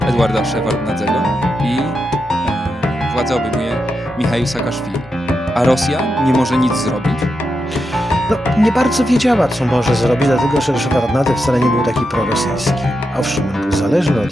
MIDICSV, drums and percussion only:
0, 0, Header, 1, 2, 480
1, 0, Start_track
1, 0, Tempo, 351494
1, 497, Time_signature, 4, 2, 24, 8
1, 19510, End_track
2, 0, Start_track
2, 0, Title_t, "Drums"
2, 14, Note_on_c, 9, 63, 86
2, 29, Note_on_c, 9, 60, 34
2, 29, Note_on_c, 9, 61, 81
2, 151, Note_off_c, 9, 63, 0
2, 166, Note_off_c, 9, 60, 0
2, 166, Note_off_c, 9, 61, 0
2, 257, Note_on_c, 9, 63, 93
2, 263, Note_on_c, 9, 60, 36
2, 393, Note_off_c, 9, 63, 0
2, 400, Note_off_c, 9, 60, 0
2, 497, Note_on_c, 9, 63, 37
2, 510, Note_on_c, 9, 60, 69
2, 633, Note_off_c, 9, 63, 0
2, 646, Note_off_c, 9, 60, 0
2, 732, Note_on_c, 9, 63, 36
2, 753, Note_on_c, 9, 60, 35
2, 869, Note_off_c, 9, 63, 0
2, 890, Note_off_c, 9, 60, 0
2, 963, Note_on_c, 9, 63, 99
2, 987, Note_on_c, 9, 60, 60
2, 1100, Note_off_c, 9, 63, 0
2, 1123, Note_off_c, 9, 60, 0
2, 1212, Note_on_c, 9, 63, 37
2, 1228, Note_on_c, 9, 60, 33
2, 1349, Note_off_c, 9, 63, 0
2, 1364, Note_off_c, 9, 60, 0
2, 1460, Note_on_c, 9, 63, 37
2, 1467, Note_on_c, 9, 60, 69
2, 1596, Note_off_c, 9, 63, 0
2, 1604, Note_off_c, 9, 60, 0
2, 1696, Note_on_c, 9, 63, 37
2, 1833, Note_off_c, 9, 63, 0
2, 1935, Note_on_c, 9, 63, 73
2, 1946, Note_on_c, 9, 60, 32
2, 1946, Note_on_c, 9, 61, 87
2, 2071, Note_off_c, 9, 63, 0
2, 2083, Note_off_c, 9, 60, 0
2, 2083, Note_off_c, 9, 61, 0
2, 2181, Note_on_c, 9, 63, 83
2, 2195, Note_on_c, 9, 60, 38
2, 2318, Note_off_c, 9, 63, 0
2, 2331, Note_off_c, 9, 60, 0
2, 2423, Note_on_c, 9, 63, 35
2, 2436, Note_on_c, 9, 60, 64
2, 2559, Note_off_c, 9, 63, 0
2, 2572, Note_off_c, 9, 60, 0
2, 2664, Note_on_c, 9, 63, 32
2, 2800, Note_off_c, 9, 63, 0
2, 2901, Note_on_c, 9, 63, 83
2, 2911, Note_on_c, 9, 60, 58
2, 3038, Note_off_c, 9, 63, 0
2, 3048, Note_off_c, 9, 60, 0
2, 3142, Note_on_c, 9, 63, 33
2, 3279, Note_off_c, 9, 63, 0
2, 3381, Note_on_c, 9, 63, 37
2, 3381, Note_on_c, 9, 64, 90
2, 3386, Note_on_c, 9, 60, 69
2, 3518, Note_off_c, 9, 63, 0
2, 3518, Note_off_c, 9, 64, 0
2, 3522, Note_off_c, 9, 60, 0
2, 3623, Note_on_c, 9, 63, 37
2, 3623, Note_on_c, 9, 64, 68
2, 3759, Note_off_c, 9, 63, 0
2, 3759, Note_off_c, 9, 64, 0
2, 3869, Note_on_c, 9, 60, 69
2, 3869, Note_on_c, 9, 61, 78
2, 3872, Note_on_c, 9, 63, 73
2, 4005, Note_off_c, 9, 60, 0
2, 4005, Note_off_c, 9, 61, 0
2, 4009, Note_off_c, 9, 63, 0
2, 4114, Note_on_c, 9, 63, 73
2, 4251, Note_off_c, 9, 63, 0
2, 4345, Note_on_c, 9, 60, 68
2, 4359, Note_on_c, 9, 63, 36
2, 4481, Note_off_c, 9, 60, 0
2, 4495, Note_off_c, 9, 63, 0
2, 4590, Note_on_c, 9, 63, 37
2, 4726, Note_off_c, 9, 63, 0
2, 4824, Note_on_c, 9, 60, 59
2, 4827, Note_on_c, 9, 63, 95
2, 4960, Note_off_c, 9, 60, 0
2, 4963, Note_off_c, 9, 63, 0
2, 5066, Note_on_c, 9, 60, 37
2, 5203, Note_off_c, 9, 60, 0
2, 5308, Note_on_c, 9, 60, 74
2, 5316, Note_on_c, 9, 63, 39
2, 5445, Note_off_c, 9, 60, 0
2, 5453, Note_off_c, 9, 63, 0
2, 5541, Note_on_c, 9, 60, 31
2, 5562, Note_on_c, 9, 63, 37
2, 5678, Note_off_c, 9, 60, 0
2, 5699, Note_off_c, 9, 63, 0
2, 5790, Note_on_c, 9, 60, 66
2, 5790, Note_on_c, 9, 61, 82
2, 5791, Note_on_c, 9, 63, 78
2, 5926, Note_off_c, 9, 60, 0
2, 5926, Note_off_c, 9, 61, 0
2, 5927, Note_off_c, 9, 63, 0
2, 6030, Note_on_c, 9, 60, 36
2, 6035, Note_on_c, 9, 63, 92
2, 6166, Note_off_c, 9, 60, 0
2, 6171, Note_off_c, 9, 63, 0
2, 6269, Note_on_c, 9, 60, 69
2, 6278, Note_on_c, 9, 63, 37
2, 6405, Note_off_c, 9, 60, 0
2, 6415, Note_off_c, 9, 63, 0
2, 6521, Note_on_c, 9, 63, 39
2, 6657, Note_off_c, 9, 63, 0
2, 6749, Note_on_c, 9, 60, 63
2, 6764, Note_on_c, 9, 63, 88
2, 6886, Note_off_c, 9, 60, 0
2, 6901, Note_off_c, 9, 63, 0
2, 6998, Note_on_c, 9, 63, 36
2, 7135, Note_off_c, 9, 63, 0
2, 7217, Note_on_c, 9, 60, 73
2, 7229, Note_on_c, 9, 63, 37
2, 7229, Note_on_c, 9, 64, 96
2, 7353, Note_off_c, 9, 60, 0
2, 7366, Note_off_c, 9, 63, 0
2, 7366, Note_off_c, 9, 64, 0
2, 7476, Note_on_c, 9, 63, 36
2, 7476, Note_on_c, 9, 64, 73
2, 7612, Note_off_c, 9, 63, 0
2, 7612, Note_off_c, 9, 64, 0
2, 7708, Note_on_c, 9, 60, 66
2, 7708, Note_on_c, 9, 61, 81
2, 7710, Note_on_c, 9, 63, 82
2, 7844, Note_off_c, 9, 60, 0
2, 7844, Note_off_c, 9, 61, 0
2, 7846, Note_off_c, 9, 63, 0
2, 7953, Note_on_c, 9, 63, 72
2, 8089, Note_off_c, 9, 63, 0
2, 8183, Note_on_c, 9, 60, 69
2, 8191, Note_on_c, 9, 63, 34
2, 8319, Note_off_c, 9, 60, 0
2, 8328, Note_off_c, 9, 63, 0
2, 8434, Note_on_c, 9, 63, 36
2, 8570, Note_off_c, 9, 63, 0
2, 8658, Note_on_c, 9, 60, 65
2, 8671, Note_on_c, 9, 63, 97
2, 8794, Note_off_c, 9, 60, 0
2, 8807, Note_off_c, 9, 63, 0
2, 8908, Note_on_c, 9, 60, 37
2, 9044, Note_off_c, 9, 60, 0
2, 9151, Note_on_c, 9, 60, 80
2, 9158, Note_on_c, 9, 63, 36
2, 9288, Note_off_c, 9, 60, 0
2, 9294, Note_off_c, 9, 63, 0
2, 9394, Note_on_c, 9, 60, 89
2, 9399, Note_on_c, 9, 63, 36
2, 9531, Note_off_c, 9, 60, 0
2, 9536, Note_off_c, 9, 63, 0
2, 9622, Note_on_c, 9, 61, 85
2, 9633, Note_on_c, 9, 63, 81
2, 9759, Note_off_c, 9, 61, 0
2, 9769, Note_off_c, 9, 63, 0
2, 9858, Note_on_c, 9, 61, 98
2, 9874, Note_on_c, 9, 63, 81
2, 9995, Note_off_c, 9, 61, 0
2, 10010, Note_off_c, 9, 63, 0
2, 10107, Note_on_c, 9, 60, 72
2, 10128, Note_on_c, 9, 63, 35
2, 10243, Note_off_c, 9, 60, 0
2, 10264, Note_off_c, 9, 63, 0
2, 10365, Note_on_c, 9, 63, 36
2, 10502, Note_off_c, 9, 63, 0
2, 10588, Note_on_c, 9, 60, 61
2, 10594, Note_on_c, 9, 63, 91
2, 10724, Note_off_c, 9, 60, 0
2, 10731, Note_off_c, 9, 63, 0
2, 10845, Note_on_c, 9, 63, 32
2, 10982, Note_off_c, 9, 63, 0
2, 11067, Note_on_c, 9, 60, 67
2, 11084, Note_on_c, 9, 63, 41
2, 11084, Note_on_c, 9, 64, 91
2, 11204, Note_off_c, 9, 60, 0
2, 11220, Note_off_c, 9, 63, 0
2, 11220, Note_off_c, 9, 64, 0
2, 11328, Note_on_c, 9, 63, 37
2, 11328, Note_on_c, 9, 64, 72
2, 11464, Note_off_c, 9, 63, 0
2, 11464, Note_off_c, 9, 64, 0
2, 11548, Note_on_c, 9, 60, 74
2, 11548, Note_on_c, 9, 61, 78
2, 11568, Note_on_c, 9, 63, 84
2, 11685, Note_off_c, 9, 60, 0
2, 11685, Note_off_c, 9, 61, 0
2, 11704, Note_off_c, 9, 63, 0
2, 12029, Note_on_c, 9, 60, 69
2, 12043, Note_on_c, 9, 63, 36
2, 12166, Note_off_c, 9, 60, 0
2, 12179, Note_off_c, 9, 63, 0
2, 12281, Note_on_c, 9, 63, 39
2, 12418, Note_off_c, 9, 63, 0
2, 12505, Note_on_c, 9, 63, 95
2, 12512, Note_on_c, 9, 60, 61
2, 12642, Note_off_c, 9, 63, 0
2, 12648, Note_off_c, 9, 60, 0
2, 12756, Note_on_c, 9, 60, 38
2, 12892, Note_off_c, 9, 60, 0
2, 12992, Note_on_c, 9, 63, 38
2, 12994, Note_on_c, 9, 60, 67
2, 13128, Note_off_c, 9, 63, 0
2, 13130, Note_off_c, 9, 60, 0
2, 13228, Note_on_c, 9, 63, 35
2, 13240, Note_on_c, 9, 60, 33
2, 13365, Note_off_c, 9, 63, 0
2, 13377, Note_off_c, 9, 60, 0
2, 13464, Note_on_c, 9, 63, 83
2, 13486, Note_on_c, 9, 60, 75
2, 13486, Note_on_c, 9, 61, 88
2, 13600, Note_off_c, 9, 63, 0
2, 13623, Note_off_c, 9, 60, 0
2, 13623, Note_off_c, 9, 61, 0
2, 13706, Note_on_c, 9, 63, 94
2, 13721, Note_on_c, 9, 60, 36
2, 13842, Note_off_c, 9, 63, 0
2, 13857, Note_off_c, 9, 60, 0
2, 13952, Note_on_c, 9, 60, 76
2, 13960, Note_on_c, 9, 63, 36
2, 14088, Note_off_c, 9, 60, 0
2, 14097, Note_off_c, 9, 63, 0
2, 14193, Note_on_c, 9, 63, 39
2, 14330, Note_off_c, 9, 63, 0
2, 14425, Note_on_c, 9, 63, 92
2, 14428, Note_on_c, 9, 60, 65
2, 14562, Note_off_c, 9, 63, 0
2, 14565, Note_off_c, 9, 60, 0
2, 14672, Note_on_c, 9, 63, 36
2, 14808, Note_off_c, 9, 63, 0
2, 14898, Note_on_c, 9, 60, 67
2, 14906, Note_on_c, 9, 63, 39
2, 14906, Note_on_c, 9, 64, 92
2, 15035, Note_off_c, 9, 60, 0
2, 15042, Note_off_c, 9, 63, 0
2, 15042, Note_off_c, 9, 64, 0
2, 15145, Note_on_c, 9, 63, 37
2, 15145, Note_on_c, 9, 64, 75
2, 15282, Note_off_c, 9, 63, 0
2, 15282, Note_off_c, 9, 64, 0
2, 15378, Note_on_c, 9, 60, 65
2, 15378, Note_on_c, 9, 61, 78
2, 15385, Note_on_c, 9, 63, 85
2, 15515, Note_off_c, 9, 60, 0
2, 15515, Note_off_c, 9, 61, 0
2, 15521, Note_off_c, 9, 63, 0
2, 15628, Note_on_c, 9, 63, 73
2, 15764, Note_off_c, 9, 63, 0
2, 15865, Note_on_c, 9, 60, 67
2, 15874, Note_on_c, 9, 63, 33
2, 16002, Note_off_c, 9, 60, 0
2, 16010, Note_off_c, 9, 63, 0
2, 16101, Note_on_c, 9, 63, 39
2, 16237, Note_off_c, 9, 63, 0
2, 16332, Note_on_c, 9, 63, 88
2, 16346, Note_on_c, 9, 60, 63
2, 16468, Note_off_c, 9, 63, 0
2, 16483, Note_off_c, 9, 60, 0
2, 16579, Note_on_c, 9, 60, 37
2, 16715, Note_off_c, 9, 60, 0
2, 16820, Note_on_c, 9, 63, 38
2, 16821, Note_on_c, 9, 60, 72
2, 16956, Note_off_c, 9, 63, 0
2, 16958, Note_off_c, 9, 60, 0
2, 17057, Note_on_c, 9, 63, 35
2, 17059, Note_on_c, 9, 60, 34
2, 17193, Note_off_c, 9, 63, 0
2, 17195, Note_off_c, 9, 60, 0
2, 17293, Note_on_c, 9, 63, 80
2, 17297, Note_on_c, 9, 60, 68
2, 17297, Note_on_c, 9, 61, 84
2, 17429, Note_off_c, 9, 63, 0
2, 17434, Note_off_c, 9, 60, 0
2, 17434, Note_off_c, 9, 61, 0
2, 17534, Note_on_c, 9, 63, 77
2, 17547, Note_on_c, 9, 60, 39
2, 17670, Note_off_c, 9, 63, 0
2, 17684, Note_off_c, 9, 60, 0
2, 17774, Note_on_c, 9, 63, 33
2, 17788, Note_on_c, 9, 60, 67
2, 17910, Note_off_c, 9, 63, 0
2, 17925, Note_off_c, 9, 60, 0
2, 18022, Note_on_c, 9, 63, 36
2, 18159, Note_off_c, 9, 63, 0
2, 18260, Note_on_c, 9, 63, 99
2, 18272, Note_on_c, 9, 60, 58
2, 18397, Note_off_c, 9, 63, 0
2, 18409, Note_off_c, 9, 60, 0
2, 18505, Note_on_c, 9, 63, 35
2, 18642, Note_off_c, 9, 63, 0
2, 18744, Note_on_c, 9, 63, 39
2, 18744, Note_on_c, 9, 64, 87
2, 18750, Note_on_c, 9, 60, 65
2, 18880, Note_off_c, 9, 63, 0
2, 18880, Note_off_c, 9, 64, 0
2, 18887, Note_off_c, 9, 60, 0
2, 18973, Note_on_c, 9, 63, 36
2, 19109, Note_off_c, 9, 63, 0
2, 19206, Note_on_c, 9, 63, 86
2, 19226, Note_on_c, 9, 60, 70
2, 19226, Note_on_c, 9, 61, 84
2, 19342, Note_off_c, 9, 63, 0
2, 19363, Note_off_c, 9, 60, 0
2, 19363, Note_off_c, 9, 61, 0
2, 19440, Note_on_c, 9, 63, 71
2, 19510, Note_off_c, 9, 63, 0
2, 19510, End_track
0, 0, End_of_file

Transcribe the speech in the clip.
Edwarda Szewardnadzego i władzę obejmuje Michał Saakaszwili. A Rosja nie może nic zrobić? No, nie bardzo wiedziała, co może zrobić, dlatego że Szewardnadze wcale nie był taki prorosyjski. Owszem, on był zależny od